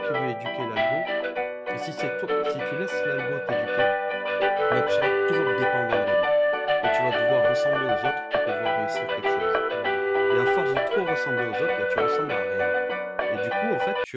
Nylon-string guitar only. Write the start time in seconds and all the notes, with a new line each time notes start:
Already playing: D3
0.17 E2
0.46 G3 B3 E4
0.76 B2
1.08 G3 B3 E4
1.38 B2
1.68 F#3 B3 D4
1.99 F#2
2.29 F#3 B3 D4
2.60 F#2
2.90 F#3 B3 D4
3.21 F#2
3.52 F#3 B3 D4
3.81 G2
4.12 G3 B3 D4
4.41 D3
4.72 G3 B3 D4
5.02 D3
5.31 G3 B3 D4
5.62 D3
5.92 G3 B3 D4
6.22 D3
6.53 A3 D4 F#4
6.84 A2
7.14 A3 D4 F#4
7.44 A2
7.74 A3 D4 F#4
8.04 A2
8.34 A3 D4 F#4
8.64 E3
8.93 B3 E4 G4
9.23 B2
9.54 B3 E4 G4
9.85 B2
10.15 B3 E4 G4
10.45 B2
10.76 B3 E4 G4
11.07 B2
11.36 B3 D4 F#4
11.68 F#2
11.98 B3 D4 F#4
12.29 F#2
12.59 B3 D4 F#4
12.89 F#2
13.19 B3 D4 F#4
13.51 G2